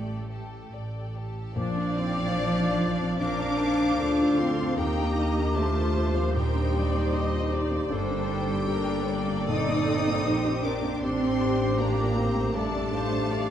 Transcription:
0.00 0.62 A1 soft
0.00 1.53 A2 soft
0.00 1.56 G3 soft
0.00 0.72 A3 soft
0.00 1.14 G4 soft
0.00 0.27 A4 soft
0.00 0.28 D5 soft
0.00 0.27 G5 soft
0.31 0.73 G4 soft
0.31 0.72 A4 soft
0.31 0.72 A5 soft
0.72 1.46 A1 soft
0.72 1.14 A4 soft
0.72 1.15 D5 soft
0.72 1.15 G5 soft
1.14 1.56 G4 soft
1.14 1.56 A4 soft
1.14 1.56 A5 soft
1.55 3.95 A#1 medium
1.55 3.15 A#2 medium
1.55 3.16 F3 medium
1.55 1.94 D4 medium
1.55 3.15 C5 medium
1.55 3.16 D5 medium
1.55 3.15 F5 loud
1.55 3.16 D6 medium
1.76 2.08 D4 soft
1.96 2.36 C4 medium
1.96 2.16 D#4 soft
2.17 2.49 D4 medium
2.37 3.18 D4 medium
2.37 2.69 F4 medium
2.58 2.78 D#4 soft
2.78 3.11 F4 medium
3.00 3.33 C4 soft
3.19 3.53 F3 medium
3.19 4.38 D4 medium
3.19 3.97 D4 medium
3.19 3.99 A#4 medium
3.19 4.74 C5 medium
3.19 4.78 F5 medium
3.19 4.38 D6 loud
3.19 4.74 D6 medium
3.42 3.73 D4 medium
3.62 3.80 D#4 soft
3.80 4.11 D4 soft
3.99 4.78 D2 medium
3.99 4.77 F4 medium
3.99 4.31 F4 medium
3.99 4.78 A4 medium
4.20 4.39 D#4 medium
4.38 4.77 C4 medium
4.38 4.78 C4 medium
4.38 4.70 F4 medium
4.38 4.77 C6 medium
4.59 4.78 C4 soft
4.77 7.87 D#2 medium
4.77 6.31 D#2 medium
4.77 5.56 A#3 medium
4.77 5.55 A#3 medium
4.77 5.55 D#4 medium
4.77 6.32 G4 medium
4.77 5.16 G4 medium
4.77 5.17 G5 medium
4.77 5.55 A#5 loud
4.77 6.32 D6 medium
4.98 5.29 D4 medium
5.17 5.38 D#4 soft
5.17 5.56 G4 medium
5.17 5.56 D#5 medium
5.37 5.69 D4 soft
5.56 6.15 A3 medium
5.56 6.33 F4 medium
5.56 5.89 G4 medium
5.56 6.35 C5 medium
5.56 7.91 C5 medium
5.56 6.15 A5 medium
5.77 5.96 F4 soft
5.96 6.27 G4 medium
6.14 6.34 F3 medium
6.14 6.35 F3 medium
6.14 6.47 A#3 soft
6.14 6.35 F5 medium
6.35 6.67 A#2 medium
6.35 7.53 G3 medium
6.35 7.88 D#4 medium
6.35 7.93 G4 medium
6.35 6.75 A#4 medium
6.35 7.50 G5 medium
6.35 7.88 D6 medium
6.55 6.86 D4 medium
6.75 6.94 D#4 soft
6.75 7.14 D5 medium
6.93 7.25 D4 soft
7.13 7.45 G4 medium
7.13 7.53 D#5 medium
7.33 7.52 F4 medium
7.51 7.83 G4 medium
7.51 7.92 D5 medium
7.71 7.91 A#3 medium
7.90 10.23 G1 medium
7.90 9.45 G2 medium
7.90 9.45 G3 medium
7.90 8.67 A#3 medium
7.90 8.66 D4 medium
7.90 10.75 A4 medium
7.90 8.69 C5 medium
7.90 9.45 G5 loud
7.90 10.71 D6 medium
8.10 8.41 D4 soft
8.29 8.48 D#4 soft
8.48 8.79 D4 medium
8.67 9.07 A#3 medium
8.67 9.47 D4 medium
8.67 8.85 G4 medium
8.67 9.08 A#4 medium
8.86 9.08 G4 soft
9.07 9.48 A#3 medium
9.07 9.40 A4 medium
9.07 10.26 D5 medium
9.27 9.60 A#3 soft
9.48 9.80 A#2 medium
9.48 10.99 C4 medium
9.48 10.64 D#4 medium
9.48 10.26 A4 medium
9.48 10.61 D#6 loud
9.68 9.99 A#3 medium
9.88 10.07 D#4 soft
10.07 10.37 A#3 medium
10.26 11.02 A#1 medium
10.26 11.01 G4 medium
10.26 10.56 A4 medium
10.26 10.64 C5 medium
10.45 10.64 G4 medium
10.63 11.01 D4 medium
10.63 11.02 D4 medium
10.63 10.94 A#4 medium
10.63 11.02 A#4 medium
10.63 11.02 D6 medium
10.82 11.01 A#3 soft
11.01 13.50 A1 medium
11.01 11.77 C4 medium
11.01 11.79 C4 medium
11.01 11.77 D4 medium
11.01 12.51 G4 medium
11.01 12.52 G4 medium
11.01 11.41 A4 medium
11.01 11.78 C6 loud
11.01 12.51 D6 medium
11.21 11.52 D4 soft
11.40 11.60 D#4 soft
11.40 11.80 C5 medium
11.59 11.90 D4 medium
11.78 12.55 A#3 medium
11.78 12.16 D4 medium
11.78 12.09 G4 medium
11.78 12.18 D5 medium
11.78 12.55 A#5 loud
11.98 12.17 F4 soft
12.16 12.55 C4 medium
12.16 12.47 G4 medium
12.16 12.56 C5 medium
12.36 12.66 A3 medium
12.54 12.85 G3 medium
12.54 13.50 A3 medium
12.54 13.28 D4 medium
12.54 13.50 G4 medium
12.54 12.92 A4 medium
12.54 12.92 D5 medium
12.54 13.50 A5 loud
12.54 13.50 D6 medium
12.74 13.04 D4 medium
12.91 13.12 D#4 soft
12.91 13.29 C5 medium
12.91 13.50 F5 medium
13.12 13.42 D4 soft
13.29 13.50 D4 medium
13.29 13.50 G4 medium
13.29 13.50 D5 medium

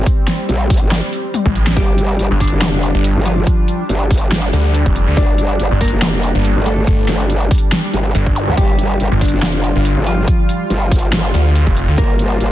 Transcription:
0.00 12.51 G3 medium
0.00 1.75 C4 medium
0.06 kick loud
0.06 closed hi-hat medium
0.28 snare medium
0.28 closed hi-hat medium
0.49 0.80 A#1 loud
0.49 closed hi-hat medium
0.70 kick loud
0.70 closed hi-hat medium
0.70 open hi-hat loud
0.77 closed hi-hat medium
0.82 1.01 G1 loud
0.91 snare loud
0.91 closed hi-hat medium
1.13 closed hi-hat medium
1.34 closed hi-hat medium
1.34 high tom medium
1.46 1.75 A1 loud
1.46 kick medium
1.46 high tom medium
1.55 closed hi-hat medium
1.67 snare medium
1.67 closed hi-hat soft
1.77 2.18 G1 loud
1.77 2.33 G3 medium
1.77 8.56 D4 medium
1.77 2.33 G4 loud
1.77 kick loud
1.77 closed hi-hat medium
1.98 closed hi-hat medium
2.19 2.29 G1 loud
2.19 closed hi-hat medium
2.31 2.50 G1 medium
2.40 3.18 D3 medium
2.40 3.18 D4 loud
2.40 kick medium
2.40 closed hi-hat medium
2.40 open hi-hat loud
2.47 closed hi-hat medium
2.52 2.93 F1 loud
2.62 snare loud
2.62 closed hi-hat medium
2.83 closed hi-hat medium
2.95 3.14 G1 loud
3.04 closed hi-hat medium
3.16 3.45 G1 loud
3.25 3.82 F3 medium
3.25 3.82 F4 loud
3.25 closed hi-hat medium
3.47 kick loud
3.47 closed hi-hat medium
3.68 closed hi-hat medium
3.89 4.52 G1 medium
3.89 closed hi-hat medium
4.11 kick loud
4.11 closed hi-hat medium
4.11 open hi-hat medium
4.18 closed hi-hat medium
4.32 snare loud
4.32 closed hi-hat medium
4.53 4.84 D2 loud
4.53 closed hi-hat medium
4.74 closed hi-hat medium
4.86 5.06 F1 loud
4.86 kick medium
4.96 closed hi-hat medium
5.07 5.15 D2 loud
5.17 5.58 G1 medium
5.17 5.73 D4 medium
5.17 5.73 D5 loud
5.17 kick loud
5.17 closed hi-hat medium
5.38 closed hi-hat medium
5.59 5.69 G1 medium
5.59 closed hi-hat medium
5.71 5.91 G1 loud
5.81 6.58 A#3 medium
5.81 6.58 A#4 loud
5.81 kick medium
5.81 open hi-hat medium
5.85 closed hi-hat medium
5.88 closed hi-hat medium
5.92 6.33 F1 medium
6.02 snare loud
6.02 closed hi-hat medium
6.23 closed hi-hat medium
6.35 6.54 G1 loud
6.45 closed hi-hat medium
6.56 6.86 G1 loud
6.66 7.22 A3 medium
6.66 7.22 A4 loud
6.66 closed hi-hat medium
6.87 7.07 G1 medium
6.87 kick loud
6.87 closed hi-hat medium
7.08 7.49 G1 loud
7.08 snare medium
7.08 closed hi-hat medium
7.30 closed hi-hat medium
7.51 kick loud
7.51 closed hi-hat medium
7.51 open hi-hat medium
7.58 closed hi-hat medium
7.72 snare loud
7.72 closed hi-hat medium
7.93 8.13 G1 loud
7.93 closed hi-hat medium
8.15 8.46 G1 loud
8.15 closed hi-hat medium
8.26 kick medium
8.36 closed hi-hat medium
8.36 zap medium
8.48 8.56 D2 loud
8.57 8.98 G1 medium
8.57 9.14 G3 medium
8.57 12.51 F4 medium
8.57 9.14 G4 loud
8.57 kick loud
8.57 closed hi-hat medium
8.79 closed hi-hat medium
9.00 9.10 G1 loud
9.00 closed hi-hat medium
9.12 9.31 G1 loud
9.21 9.99 D3 medium
9.21 9.99 D4 loud
9.21 kick medium
9.21 closed hi-hat medium
9.21 open hi-hat medium
9.28 closed hi-hat medium
9.33 9.74 F1 loud
9.43 snare loud
9.43 closed hi-hat medium
9.64 closed hi-hat soft
9.75 9.95 G1 loud
9.85 closed hi-hat medium
9.97 10.26 G1 loud
10.06 10.62 F3 medium
10.06 10.62 F4 loud
10.06 closed hi-hat medium
10.28 kick loud
10.28 closed hi-hat medium
10.49 closed hi-hat medium
10.70 11.32 G1 loud
10.70 closed hi-hat medium
10.91 kick loud
10.91 closed hi-hat medium
10.91 open hi-hat medium
10.99 closed hi-hat medium
11.13 snare loud
11.13 closed hi-hat medium
11.34 11.65 D2 loud
11.34 closed hi-hat medium
11.55 closed hi-hat medium
11.67 11.86 F1 medium
11.67 kick medium
11.77 closed hi-hat medium
11.88 11.96 D2 loud
11.98 12.39 G1 loud
11.98 12.51 A#3 medium
11.98 12.51 A#4 loud
11.98 kick loud
11.98 closed hi-hat medium
12.19 closed hi-hat medium
12.40 12.50 G1 loud
12.40 closed hi-hat medium

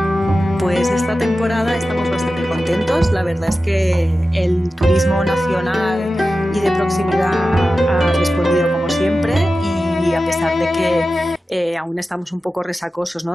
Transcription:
0.00 0.30 E2 medium
0.00 4.83 E2 medium
0.00 0.78 G3 medium
0.00 1.11 G4 medium
0.28 1.86 E3 loud
0.28 darbuka dum medium
0.52 darbuka ka soft
0.75 1.21 B3 medium
0.75 1.68 B4 medium
0.75 darbuka ka soft
1.21 1.67 A3 medium
1.21 2.38 A4 medium
1.65 3.01 B3 medium
1.65 1.73 B4 medium
1.74 1.82 B4 medium
1.83 1.90 B4 medium
1.90 1.97 B4 medium
1.97 2.04 B4 medium
2.05 2.12 B4 soft
2.11 2.22 B4 medium
2.11 darbuka ka soft
2.22 2.27 B4 soft
2.27 2.37 B4 medium
2.37 2.44 B4 medium
2.44 2.52 B4 medium
2.52 2.58 B4 soft
2.52 darbuka tek medium
2.58 2.65 B4 medium
2.65 2.72 B4 medium
2.73 2.81 B4 medium
2.81 2.87 B4 medium
2.88 3.97 B4 medium
3.01 3.40 E2 medium
3.01 darbuka dum medium
3.47 4.64 E2 medium
3.47 darbuka tek medium
3.70 darbuka ka soft
3.93 darbuka tek medium
4.81 6.39 E2 medium
4.81 11.36 E2 medium
4.81 5.25 C4 medium
4.81 5.33 C5 medium
4.81 darbuka dum medium
5.05 darbuka ka soft
5.27 5.70 B3 medium
5.27 6.36 B4 medium
5.27 darbuka ka soft
5.74 6.18 A3 medium
5.74 6.91 A4 medium
6.17 6.64 G3 medium
6.17 6.72 G4 medium
6.62 7.33 F#3 medium
6.62 7.18 F#4 medium
6.62 darbuka ka soft
7.08 8.37 G4 medium
7.08 darbuka tek medium
7.31 7.57 A3 medium
7.31 8.50 A4 medium
7.53 9.34 E2 medium
7.53 8.01 B3 medium
7.53 darbuka dum medium
7.57 7.84 B4 medium
7.78 8.45 C5 medium
7.98 8.13 D4 medium
7.98 8.14 D5 loud
7.98 darbuka tek medium
8.08 8.99 E5 medium
8.13 8.44 D4 medium
8.13 8.88 D5 medium
8.42 8.90 C4 medium
8.42 9.51 C5 medium
8.42 darbuka tek medium
8.88 9.35 D4 medium
8.88 9.88 D5 medium
9.33 10.90 E3 medium
9.33 11.36 E4 loud
9.33 11.36 E5 loud
9.33 darbuka dum loud
9.80 darbuka ka soft

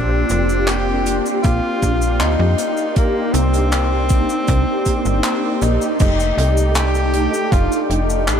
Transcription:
0.00 0.24 A#1 loud
0.00 5.96 A#3 medium
0.00 1.06 C4 medium
0.00 0.69 D4 loud
0.00 1.07 D4 medium
0.00 1.07 F4 medium
0.00 1.08 G4 loud
0.00 2.55 D5 medium
0.00 2.55 G5 medium
0.00 5.96 C6 medium
0.30 1.21 F1 loud
0.30 closed hi-hat medium
0.30 cabasa medium
0.49 cabasa medium
0.68 1.17 G4 loud
0.68 clap loud
0.68 closed hi-hat medium
0.68 cabasa soft
1.06 1.21 C4 medium
1.06 1.21 D4 medium
1.06 1.21 F4 medium
1.06 1.22 G4 medium
1.06 closed hi-hat medium
1.06 cabasa medium
1.26 cabasa medium
1.43 1.61 A#1 medium
1.43 2.22 F4 loud
1.43 kick loud
1.43 closed hi-hat medium
1.43 cabasa soft
1.82 2.22 A#1 medium
1.82 kick medium
1.82 closed hi-hat medium
1.82 cabasa medium
2.02 cabasa medium
2.20 2.37 D2 medium
2.20 2.98 D#4 loud
2.20 clap loud
2.20 closed hi-hat medium
2.20 cabasa soft
2.39 2.55 F2 medium
2.57 2.91 A#3 medium
2.57 2.92 D#4 medium
2.57 2.92 G4 medium
2.57 2.92 D5 medium
2.57 5.97 D5 medium
2.57 closed hi-hat medium
2.57 cabasa medium
2.77 cabasa soft
2.95 4.05 A#3 medium
2.95 3.35 A#3 loud
2.95 4.06 D4 medium
2.95 4.06 D#4 medium
2.95 4.07 G4 loud
2.95 kick loud
2.95 closed hi-hat medium
2.95 cabasa soft
3.34 4.25 C2 medium
3.34 5.24 C4 loud
3.34 closed hi-hat medium
3.34 cabasa medium
3.54 closed hi-hat medium
3.54 cabasa medium
3.72 clap loud
3.72 closed hi-hat medium
3.72 cabasa soft
4.09 4.24 A#3 medium
4.09 4.25 D4 medium
4.09 4.25 D#4 medium
4.09 4.25 G4 loud
4.09 kick loud
4.09 closed hi-hat medium
4.09 cabasa medium
4.29 cabasa medium
4.48 4.65 C2 loud
4.48 kick loud
4.48 closed hi-hat medium
4.48 cabasa soft
4.86 kick medium
4.86 closed hi-hat medium
4.86 cabasa medium
5.05 5.21 G1 medium
5.05 cabasa medium
5.24 5.64 C4 loud
5.24 clap loud
5.24 closed hi-hat medium
5.24 cabasa medium
5.62 5.78 A#1 loud
5.62 5.95 A#3 medium
5.62 6.00 D#4 loud
5.62 5.96 D#4 medium
5.62 5.96 G4 medium
5.62 5.96 D5 medium
5.62 closed hi-hat medium
5.62 cabasa medium
5.82 cabasa medium
5.98 6.32 F1 loud
5.98 7.09 A3 medium
5.98 7.10 D#4 medium
5.98 6.78 D#4 loud
5.98 7.10 G4 loud
5.98 8.39 A4 medium
5.98 7.09 D5 medium
5.98 8.39 G5 medium
5.98 8.39 D6 medium
5.98 kick loud
5.98 closed hi-hat medium
5.98 crash loud
5.98 cabasa medium
6.20 cabasa soft
6.38 7.28 C2 loud
6.38 closed hi-hat medium
6.57 cabasa medium
6.75 7.54 G4 loud
6.75 clap loud
6.75 closed hi-hat medium
6.75 cabasa medium
6.95 cabasa soft
7.13 7.28 A3 medium
7.13 7.28 D4 medium
7.13 7.29 D#4 medium
7.13 7.29 G4 loud
7.13 closed hi-hat medium
7.34 cabasa medium
7.52 7.68 F1 loud
7.52 7.83 F4 loud
7.52 kick loud
7.52 closed hi-hat medium
7.52 cabasa medium
7.72 cabasa soft
7.83 7.92 F4 medium
7.90 8.29 F1 medium
7.90 8.30 D#4 medium
7.90 closed hi-hat medium
8.10 cabasa medium
8.28 8.39 A1 medium
8.28 8.39 D4 loud
8.28 clap loud
8.28 closed hi-hat medium
8.28 cabasa medium

